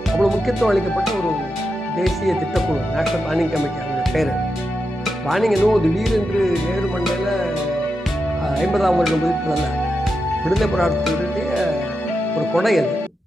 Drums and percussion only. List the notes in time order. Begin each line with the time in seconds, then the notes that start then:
0.06 kick, closed hi-hat
0.31 closed hi-hat
0.56 closed hi-hat
1.06 cross-stick, closed hi-hat
1.56 closed hi-hat
2.06 kick, closed hi-hat
2.56 kick, closed hi-hat
3.06 cross-stick, closed hi-hat
3.56 closed hi-hat
4.06 kick, closed hi-hat
4.56 closed hi-hat
5.06 cross-stick, closed hi-hat
5.31 closed hi-hat
5.55 closed hi-hat
6.06 kick, closed hi-hat
6.55 closed hi-hat
7.06 cross-stick, closed hi-hat
7.56 closed hi-hat
8.06 kick, closed hi-hat
8.56 closed hi-hat
9.06 cross-stick, closed hi-hat
9.56 closed hi-hat
10.07 kick, closed hi-hat
10.56 kick, closed hi-hat
11.06 cross-stick, closed hi-hat
11.56 closed hi-hat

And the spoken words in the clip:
அவ்வளோ முக்கியத்துவம் அளிக்கப்பட்ட ஒரு தேசிய திட்டக்குழு நேஷனல் பிளானிங் கமிட்டி அதனுடைய பேர். பிளானிங் என்னவோ திடீரென்று நேரு மண்டையில் ஐம்பதாம் வருடம் புதித்ததல்ல விடுதலை போராட்டத்தினுடைய ஒரு கொடை அது.